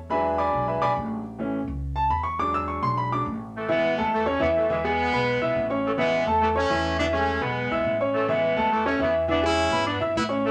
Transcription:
Already playing: E2
0.10 F#3 G#3 D4 B4 E5 G#5 B5
0.38 D5 G#5 B5 D6
0.53 B1
0.68 B4 E5 G#5 B5
0.82 B1 D5 G#5 B5 D6
0.97 A1
1.39 E3 A3 C#4
1.68 C#2
1.96 A5
2.10 E2 B5
2.23 C#6
2.39 F#3 G#3 D4 D6
2.54 E6
2.68 C#6
2.82 B1 C6
2.97 B5
3.12 F#3 G#3 D4 D6
3.26 A1
3.55 E3 A3
3.68 E3 G#3 B3 E4 E5
3.98 E2 A3 A4 A5
4.14 E3 A3
4.26 A3 C#4 C#5 C#6
4.40 E2 E3 B3 E4 E5
4.56 F#3 A3
4.70 E3 G#3 E4 E5
4.84 G#3 B3 G#4 G#5
5.12 B1 B3 B4 B5
5.41 B1 E4 E5 E6
5.55 A1
5.70 C#4 C#5 C#6
5.85 E3 A3
5.98 E3 G#3 B3 E4 E5
6.26 E2 A3 A4 A5
6.41 E3 A3
6.55 A3 C#4 C#5 C#6
6.70 E2 E3 E4 E5
6.99 E3 B3 D4 E4 E5
7.13 G#3 A3 C#4 G#4 G#5
7.41 B1 G#3 B3 B4 B5
7.71 B1 E4 E5 E6
7.84 A1
8.00 C#4 C#5 C#6
8.13 E3 A3
8.28 E3 G#3 B3 E4 E5
8.56 E2 A3 A4 A5
8.71 E3 A3
8.85 A3 C#4 C#5 C#6
8.99 E2 E3 B3 E4 E5
9.28 E3 B3 D4 E4 E5
9.43 G#3 C#4 E4 G#4 G#5
9.71 G#2 B3 B4 B5
9.86 B3 D4
10.00 G#2 E4 E5 E6
10.15 A2 B3 E4
10.29 C#4 C#5 C#6
10.44 E3 A3

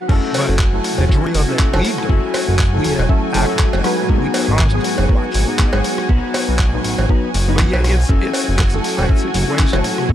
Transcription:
Already playing: F#5
0.08 F#1 F#3 A3 C#4 E4 F#4 A4 G#5, kick, crash
0.34 open hi-hat, cowbell
0.48 F#1
0.59 kick, clap
0.72 F#3 A3 C#4 E4 A4
0.84 open hi-hat
0.97 E1, muted clean electric guitar stroke, cowbell
1.08 C#4 E4 F#4 A4, kick
1.34 F#1, open hi-hat
1.48 C#4 E4 F#4 A4
1.59 kick, clap
1.72 F#1 F#3 A3 C#4 E4 A4, cross-stick, cowbell
1.85 open hi-hat
1.98 muted clean electric guitar stroke, cross-stick
2.08 F#1 C#4 E4 F#4 A4, kick
2.34 cross-stick, open hi-hat, cowbell
2.48 F#1
2.59 kick, clap
2.73 F#3 A3 C#4 E4 A4
2.84 E1, open hi-hat
2.98 E1, muted clean electric guitar stroke, cowbell
3.09 F#3 A3 C#4 E4 F#4 A4, kick
3.34 F#1 F#3 A3 C#4 E4 A4, open hi-hat
3.48 C#4 E4 F#4 A4
3.59 kick, clap
3.73 F#1, cowbell
3.83 F#3 G#3 B3 D#4 B4, cross-stick, open hi-hat
3.98 muted clean electric guitar stroke
4.09 G#1 B3 D#4 F#4 G#4, kick
4.34 open hi-hat, cowbell
4.48 G#1
4.59 kick, clap
4.72 F#3 G#3 B3 D#4 G#4
4.84 open hi-hat
4.98 F#1, muted clean electric guitar stroke, cowbell
5.09 B3 D#4 F#4 B4, kick
5.34 G#1, open hi-hat
5.47 B3 D#4 F#4 G#4
5.59 kick, clap
5.73 G#1 F#3 G#3 B3 D#4 G#4, cross-stick, cowbell
5.84 open hi-hat
5.98 muted clean electric guitar stroke, cross-stick
6.08 B1 B3 D#4 F#4 B4, kick
6.34 cross-stick, open hi-hat, cowbell
6.49 B1
6.59 kick, clap
6.73 F#3 B3 D#4
6.84 A1, open hi-hat
6.98 A1, muted clean electric guitar stroke, cowbell
7.09 F#3 B3 D#4 F#4 B4, kick
7.34 F#1, open hi-hat
7.48 F#3 B3 D#4 F#4 B4
7.59 kick, clap
7.73 B1, cowbell
7.84 cross-stick, open hi-hat
7.98 muted clean electric guitar stroke
8.09 F#1 C#4 E4 F#4 A4 G#5, kick
8.33 open hi-hat, cowbell
8.48 F#1
8.59 kick, clap
8.72 F#3 A3 C#4 E4 A4
8.84 open hi-hat
8.98 E1, muted clean electric guitar stroke, cowbell
9.09 C#4 E4 F#4 A4, kick
9.34 F#1, open hi-hat
9.48 C#4 E4 F#4 A4
9.59 kick, clap
9.72 F#1 F#3 A3 C#4 E4 A4, cross-stick, cowbell
9.84 open hi-hat
9.98 muted clean electric guitar stroke, cross-stick
10.09 F#1 C#4 E4, kick

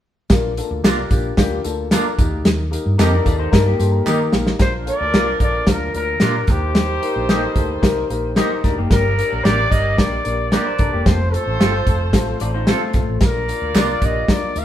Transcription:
0.30 A#1 A#3 D4 F4 A#4, kick, snare, closed hi-hat, tambourine
0.57 A#3 D4 F4 A4, closed hi-hat, tambourine
0.71 D2
0.84 C2 A#3 D4 F4 G4 A#4, snare, clap, closed hi-hat, tambourine
1.10 A#1 A#3 D4 F4 G4, kick, closed hi-hat, tambourine
1.37 D2 A#3 D4 F4 G4, kick, snare, closed hi-hat, tambourine
1.64 D2 A#3 D4 F4 A4, closed hi-hat, tambourine
1.91 A#3 D4 F4 A4 A#4, snare, clap, closed hi-hat, tambourine
2.18 D#2 A#3 D#4 G4 A#4, kick, closed hi-hat, tambourine
2.32 D2
2.45 D#2, snare, closed hi-hat, tambourine
2.71 A#3 D#4 G4 A#4, closed hi-hat, tambourine
2.86 G2
2.98 F2 A#3 C4 D#4 G4 A4 A#4, snare, clap, closed hi-hat, tambourine
3.13 D4 A#4
3.24 D#2 A#3 D#4 F4 G4 A4 D5, kick, closed hi-hat, tambourine
3.39 D#4 C5
3.51 G2 A#3 D4 D#4 G4 A#4, kick, snare, closed hi-hat, tambourine
3.66 A#3 G4
3.79 G2 A#3 D#4 G4 A4 C6, closed hi-hat, tambourine
3.92 A#5
4.06 D#3 A#3 D#4 G4 A#4 G5, snare, clap, tambourine
4.31 A#1 A#3 D#4 G4 A#4 F5, snare, tambourine
4.47 snare
4.58 A#1 F3 A#3 D4 F4 A#4 C5, kick, snare, closed hi-hat
4.86 A#3 D4 F4 A4 D5, closed hi-hat
5.01 D2
5.12 C2 A#3 D4 F4 A#4, snare, closed hi-hat
5.40 A#1 A#3 D4 F4 A4 D5, kick, closed hi-hat
5.67 D2 A#3 D4 F4 A#4, kick, snare, closed hi-hat
5.93 D2 A#3 D4 F4 A#4, closed hi-hat
6.20 A#2 A#3 D4 F4 G4 A#4, snare, closed hi-hat
6.47 D#2 G3 A#3 D#4 G4 A#4 C5, kick, snare, closed hi-hat
6.75 snare, closed hi-hat
7.01 A#3 D#4 G4 A#4, closed hi-hat
7.16 A#1
7.28 A#3 D#4 G4 A4 A#4, snare, closed hi-hat
7.55 D2 A#3 D#4 G4 A4, kick, closed hi-hat
7.82 C2 A#3 D#4 G4 A#4, kick, snare, closed hi-hat
8.09 A#1 A#3 D#4 G4 A#4, closed hi-hat
8.36 A#3 D#4 G4 A#4 C5, snare, closed hi-hat
8.64 D2 A#3 D4 D#4 G4 A#4, kick, snare, closed hi-hat
8.78 F#1 A#3 G4
8.90 G1 A#3 D4 G4 A#4 D5, kick, snare, closed hi-hat
9.17 A#3 D4 G4 A#4, closed hi-hat
9.32 A#1
9.44 A1 A#3 D4 G4 A#4 D5, snare, closed hi-hat
9.70 G1 A#3 D4 G4 A#4 D#5, kick, closed hi-hat
9.97 A#1 A#3 D4 G4 A#4 D5, kick, snare, closed hi-hat
10.24 A#1 A#3 D4 G4 A#4, closed hi-hat
10.51 A#3 D4 F4 G4 A#4 D5, snare, closed hi-hat
10.66 C5
10.78 C2 A#3 D4 G4 A4 A#4, kick, closed hi-hat
10.93 E1 A#3 G4
11.05 F1 A3 C4 F4 A4 C5, kick, snare, closed hi-hat
11.32 A3 C4 F4 A4, closed hi-hat
11.46 A1
11.60 G1 A3 C4 F4 A4, snare, closed hi-hat
11.87 F1 A3 C4 F4 A4, kick, closed hi-hat
12.13 A1 A3 C4 F4 A4, kick, snare, closed hi-hat
12.40 A1 A3 C4 F4 A4 D5, closed hi-hat
12.54 D#4 C5
12.67 A3 C4 F4 A4, snare, closed hi-hat
12.81 A3 F4
12.93 A#1 A3 C4 F4 A4, kick, snare, closed hi-hat
13.08 A1
13.21 A#1 A#3 D4 F4 A#4 D5, kick, snare, closed hi-hat, tambourine
13.25 A#4
13.48 A#3 D4 F4 A#4, closed hi-hat, tambourine
13.62 D2
13.75 C2 A#3 D4 F4 A#4 D5, snare, clap, closed hi-hat, tambourine
14.02 A#1 A#3 D4 F4 G4 D#5, kick, closed hi-hat
14.28 A#3 D4 F4 A#4 D5, kick, snare, closed hi-hat, tambourine
14.43 muted fingered electric bass stroke
14.56 D2 A#3 D4 F4 A#4 F5, closed hi-hat, tambourine

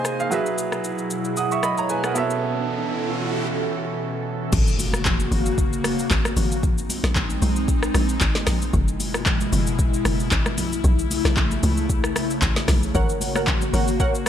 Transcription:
Already playing: C3 A#3 D#4 F4 G#4 C5 D#5 G#5 C6
0.05 cross-stick, shaker
0.20 G#4 F5, shaker
0.30 B2 F#3 E4 F#4 G#4 B4 E5, riser, shaker
0.46 shaker
0.58 shaker
0.72 cross-stick, shaker
0.84 shaker
0.98 shaker
1.10 shaker
1.25 shaker
1.37 F#5 D#6, shaker
1.51 E5 C#6, shaker
1.63 D#5 B5, cross-stick, shaker
1.78 C#5 A#5, shaker
1.89 B4 G#5, shaker
2.04 A#4 F#5, cross-stick, shaker
2.14 E3 B3 C#4 F#4 A4 C#5 E5, shaker
2.30 shaker
4.53 G#1 C#3 A#3 F#4, kick, crash, impact, low conga, shaker
4.67 shaker
4.79 open hi-hat, high conga, shaker
4.93 cross-stick, high conga, shaker
5.05 kick, clap, low conga, shaker
5.20 high conga, shaker
5.32 G#1, open hi-hat, high conga, low conga, shaker
5.46 shaker
5.58 kick, shaker
5.73 shaker
5.84 F#1, cross-stick, open hi-hat, high conga, shaker
5.99 shaker
6.11 G#1, kick, clap, shaker
6.25 cross-stick, high conga, shaker
6.37 G#1, open hi-hat, high conga, low conga, shaker
6.52 shaker
6.63 A#1 G#3 C4 D#4, kick, low conga, shaker
6.78 shaker
6.89 open hi-hat, high conga, shaker
7.04 A#1, cross-stick, snare, high conga, shaker
7.16 kick, clap, low conga, shaker
7.30 high conga, shaker
7.42 B1, open hi-hat, high conga, low conga, shaker
7.56 shaker
7.68 kick, shaker
7.83 cross-stick, shaker
7.94 A#1, cross-stick, open hi-hat, high conga, shaker
8.09 shaker
8.21 G#1, kick, clap, shaker
8.35 snare, high conga, shaker
8.47 A#1, cross-stick, snare, open hi-hat, high conga, low conga, shaker
8.62 shaker
8.73 F#1 B2 G#3 E4, kick, low conga, shaker
8.88 shaker
9.00 open hi-hat, high conga, shaker
9.14 cross-stick, high conga, shaker
9.26 kick, clap, low conga, shaker
9.41 high conga, shaker
9.53 F#1, open hi-hat, high conga, low conga, shaker
9.67 shaker
9.79 kick, shaker
9.94 shaker
10.05 F#1, cross-stick, open hi-hat, high conga, shaker
10.20 shaker
10.31 G#1, kick, clap, shaker
10.46 cross-stick, high conga, shaker
10.58 B1 C#3 A3, open hi-hat, high conga, low conga, shaker
10.73 shaker
10.84 B1, kick, low conga, shaker
10.99 shaker
11.11 open hi-hat, high conga, shaker
11.25 B1, cross-stick, snare, high conga, shaker
11.37 kick, clap, low conga, shaker
11.51 high conga, shaker
11.63 C#2, open hi-hat, high conga, low conga, shaker
11.77 shaker
11.89 kick, shaker
12.04 cross-stick, shaker
12.16 B1, cross-stick, open hi-hat, high conga, shaker
12.30 shaker
12.42 A1, kick, clap, shaker
12.56 snare, high conga, shaker
12.68 B1, kick, cross-stick, snare, open hi-hat, high conga, low conga, shaker
12.83 shaker
12.95 G#1 A#3 F#4 A#4 C#5 F#5, kick, low conga, shaker
13.09 shaker
13.21 open hi-hat, high conga, shaker
13.35 A#4 C#5 F#5, cross-stick, high conga, shaker
13.47 kick, clap, low conga, shaker
13.62 high conga, shaker
13.73 G#1 A#4 C#5 F#5, open hi-hat, high conga, low conga, shaker
13.88 shaker
14.00 A#4 C#5 F#5, kick, shaker
14.15 shaker

